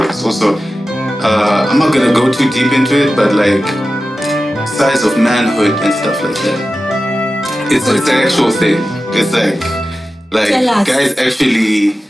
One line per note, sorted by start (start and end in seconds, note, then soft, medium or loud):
0.00 0.14 E3 soft
0.00 0.15 G3 soft
0.00 0.16 B3 soft
0.00 0.49 B3 medium
0.00 0.16 E4 medium
0.15 0.30 B2 medium
0.15 0.32 E3 medium
0.15 0.32 G3 medium
0.15 0.31 B3 medium
0.15 0.31 E4 medium
0.33 0.54 E2 medium
0.33 0.54 B2 medium
0.33 0.78 E3 medium
0.33 0.51 E3 medium
0.33 0.52 G3 medium
0.33 0.53 B3 medium
0.33 0.53 E4 medium
0.53 0.70 E3 medium
0.53 0.71 G3 medium
0.53 0.70 B3 medium
0.53 0.69 E4 medium
0.70 0.88 E3 soft
0.70 0.88 G3 medium
0.70 0.88 B3 soft
0.70 0.88 E4 medium
0.87 1.19 C3 loud
0.87 1.09 C3 medium
0.87 1.09 E3 medium
0.87 1.09 G3 medium
0.87 1.08 C4 medium
0.87 1.07 E4 medium
0.87 1.06 C5 loud
0.87 1.09 C5 medium
1.08 1.25 G3 soft
1.08 1.26 C4 soft
1.08 1.26 E4 medium
1.08 1.24 B4 medium
1.25 1.40 G2 medium
1.25 1.43 E3 medium
1.25 1.42 G3 medium
1.25 1.42 C4 medium
1.25 1.42 E4 medium
1.25 1.39 C5 medium
1.25 1.42 C5 medium
1.38 1.43 B4 medium
1.42 1.88 C3 medium
1.42 1.64 C3 soft
1.42 1.62 E3 medium
1.42 1.62 G3 medium
1.42 1.63 C4 medium
1.42 1.63 E4 medium
1.42 1.64 A4 loud
1.42 1.63 A4 medium
1.63 1.80 E3 medium
1.63 1.81 G3 medium
1.63 1.81 C4 medium
1.63 1.80 E4 medium
1.63 1.79 B4 medium
1.63 1.80 B4 medium
1.80 1.98 G3 soft
1.80 1.98 C4 medium
1.80 1.98 E4 medium
1.80 1.98 C5 medium
1.80 1.90 C5 medium
1.91 1.98 E5 medium
1.98 2.29 B2 medium
1.98 2.18 B3 medium
1.98 2.18 D4 medium
1.98 2.18 G4 medium
1.98 2.17 B4 medium
1.98 2.36 D5 loud
1.98 2.33 D5 loud
2.18 2.35 D4 soft
2.18 2.35 G4 medium
2.18 2.35 B4 medium
2.35 2.50 D3 loud
2.35 2.52 B3 medium
2.35 2.52 D4 medium
2.35 2.51 G4 medium
2.35 2.52 B4 medium
2.35 2.51 B4 medium
2.52 2.98 B2 loud
2.52 2.71 B3 medium
2.52 2.71 D4 medium
2.52 2.72 G4 medium
2.52 2.73 B4 medium
2.52 2.91 B4 medium
2.52 2.92 B4 loud
2.72 2.90 B3 medium
2.72 2.90 D4 medium
2.72 2.89 G4 medium
2.72 2.88 B4 medium
2.89 3.07 D4 soft
2.89 3.07 G4 soft
2.89 3.07 B4 medium
2.89 3.08 D5 loud
2.89 3.07 D5 medium
3.06 3.27 C3 medium
3.06 3.38 C3 loud
3.06 3.27 E3 medium
3.06 3.28 G3 medium
3.06 3.27 D4 medium
3.06 3.25 G4 medium
3.06 3.26 C5 loud
3.06 3.29 C5 medium
3.26 3.44 G3 medium
3.26 3.44 D4 medium
3.26 3.44 G4 soft
3.26 3.44 B4 medium
3.26 3.46 B4 medium
3.44 3.59 G2 medium
3.44 3.62 E3 medium
3.44 3.61 G3 medium
3.44 3.61 D4 medium
3.44 3.61 G4 medium
3.44 3.63 C5 medium
3.62 4.07 C3 medium
3.62 3.83 C3 medium
3.62 3.80 E3 medium
3.62 3.81 G3 medium
3.62 3.82 D4 medium
3.62 3.82 G4 medium
3.62 3.76 A4 loud
3.62 3.82 A4 medium
3.78 3.99 E3 medium
3.78 3.83 C5 medium
3.82 4.00 G3 medium
3.82 3.99 D4 medium
3.82 3.98 G4 medium
3.82 3.99 B4 medium
3.82 4.00 B4 medium
3.99 4.17 G3 soft
3.99 4.16 D4 soft
3.99 4.17 G4 soft
3.99 4.16 C5 loud
3.99 4.17 C5 medium
4.16 4.37 D3 medium
4.16 4.48 D3 loud
4.16 4.37 A3 medium
4.16 4.37 D4 medium
4.16 4.35 F#4 medium
4.16 4.37 D5 loud
4.16 4.53 D5 loud
4.36 4.53 A3 soft
4.36 4.54 D4 medium
4.36 4.54 F#4 medium
4.36 4.55 C5 medium
4.53 4.69 A2 loud
4.53 4.71 D3 medium
4.53 4.70 A3 medium
4.53 4.70 D4 medium
4.53 4.70 F#4 medium
4.53 4.72 B4 loud
4.53 4.71 B4 medium
4.71 5.16 D3 medium
4.71 4.90 D3 medium
4.71 4.91 A3 medium
4.71 4.92 D4 medium
4.71 4.91 F#4 medium
4.71 5.07 B4 medium
4.71 5.11 B4 loud
4.91 5.09 D3 medium
4.91 5.09 A3 medium
4.91 5.08 D4 medium
4.91 5.07 F#4 medium
5.08 5.25 A3 soft
5.08 5.25 D4 medium
5.08 5.26 F#4 medium
5.08 5.27 D5 medium
5.26 5.46 D3 medium
5.26 5.57 D3 medium
5.26 5.46 A3 medium
5.26 5.46 D4 medium
5.26 5.45 F#4 medium
5.26 5.45 F#5 loud
5.46 5.62 A3 soft
5.46 5.63 D4 soft
5.46 5.63 F#4 medium
5.46 5.60 E5 loud
5.46 5.65 E5 medium
5.59 5.77 A2 medium
5.59 5.80 D3 medium
5.59 5.64 C5 medium
5.64 5.80 A3 medium
5.64 5.79 D4 medium
5.64 5.78 F#4 medium
5.64 5.80 D5 medium
5.64 5.82 D5 medium
5.80 6.25 D3 medium
5.80 5.99 D3 medium
5.80 6.00 A3 medium
5.80 6.01 D4 medium
5.80 6.00 F#4 medium
5.80 6.01 E5 loud
5.80 6.02 E5 loud
6.00 6.18 D3 medium
6.00 6.18 A3 medium
6.00 6.17 D4 medium
6.00 6.16 F#4 medium
6.00 6.17 D5 loud
6.00 6.19 D5 medium
6.18 6.35 A3 soft
6.18 6.35 D4 medium
6.18 6.35 F#4 medium
6.18 6.36 B4 medium
6.18 6.35 B4 medium
6.35 6.55 C3 medium
6.35 6.65 C3 medium
6.35 6.55 E3 medium
6.35 6.55 G3 medium
6.35 6.55 C4 medium
6.35 6.54 G4 medium
6.35 6.54 C5 medium
6.35 6.54 C5 loud
6.55 6.72 G3 soft
6.55 6.72 C4 medium
6.55 6.72 G4 soft
6.55 6.73 E5 medium
6.72 6.86 G2 medium
6.72 6.89 E3 medium
6.72 6.89 G3 medium
6.72 6.88 C4 medium
6.72 6.88 G4 medium
6.72 6.90 D5 medium
6.72 6.89 D5 medium
6.89 7.34 C3 medium
6.89 7.10 C3 medium
6.89 7.08 E3 medium
6.89 7.09 G3 medium
6.89 7.10 C4 medium
6.89 7.10 G4 medium
6.89 7.45 E5 loud
6.89 7.41 E5 medium
7.09 7.27 E3 medium
7.09 7.27 G3 medium
7.09 7.26 C4 medium
7.09 7.25 G4 medium
7.26 7.43 G3 soft
7.26 7.44 C4 soft
7.26 7.44 G4 soft
7.43 7.64 D3 medium
7.43 7.74 D3 loud
7.43 7.64 A3 medium
7.43 7.63 D4 medium
7.43 7.62 F#4 medium
7.43 7.62 C5 loud
7.43 7.63 C5 medium
7.64 7.80 A3 soft
7.64 7.81 D4 medium
7.64 7.81 F#4 medium
7.64 7.80 B4 medium
7.64 7.82 B4 medium
7.80 7.95 A2 medium
7.80 7.98 D3 medium
7.80 7.98 A3 medium
7.80 7.97 D4 medium
7.80 7.97 F#4 medium
7.80 7.97 C5 medium
7.80 7.99 C5 medium
7.98 8.43 D3 medium
7.98 8.17 D3 medium
7.98 8.18 A3 medium
7.98 8.19 D4 medium
7.98 8.18 F#4 medium
7.98 8.17 A4 medium
7.98 8.20 A4 loud
8.17 8.35 D3 medium
8.17 8.36 A3 medium
8.17 8.36 D4 medium
8.17 8.34 F#4 medium
8.17 8.34 B4 medium
8.17 8.32 B4 medium
8.32 8.53 F#4 soft
8.32 8.36 G4 medium
8.32 8.51 A4 medium
8.36 8.53 A3 soft
8.36 8.53 D4 soft
8.36 8.54 A4 medium
8.53 8.73 E2 medium
8.53 8.73 B2 medium
8.53 8.83 E3 loud
8.53 8.73 E3 medium
8.53 8.73 G3 medium
8.53 8.73 B3 medium
8.53 8.72 G4 medium
8.53 9.23 B4 loud
8.53 9.24 B4 medium
8.73 8.89 E3 soft
8.73 8.89 G3 soft
8.73 8.91 B3 medium
8.73 8.90 G4 soft
8.90 9.04 B2 medium
8.90 9.07 E3 medium
8.90 9.06 G3 medium
8.90 9.06 B3 medium
8.90 9.06 G4 medium
9.07 9.28 E2 medium
9.07 9.28 B2 medium
9.07 9.51 E3 medium
9.07 9.26 E3 medium
9.07 9.26 G3 medium
9.07 9.27 B3 medium
9.07 9.27 G4 medium
9.27 9.44 E3 medium
9.27 9.44 G3 medium
9.27 9.43 B3 medium
9.27 9.43 G4 medium
9.44 9.60 E3 soft
9.44 9.61 G3 soft
9.44 9.61 B3 medium
9.44 9.61 G4 medium
9.60 9.77 E2 medium
9.60 9.79 E2 loud
9.60 9.77 B2 medium
9.60 9.77 E3 medium
9.60 9.78 G3 medium
9.60 9.78 B3 medium
9.60 9.78 G4 medium
9.60 9.80 E5 medium
9.60 9.80 E5 loud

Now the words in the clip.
was also, uh, I'm not gonna go too deep into it, but like size of manhood and stuff like that. It's it's an actual thing. It's like like guys actually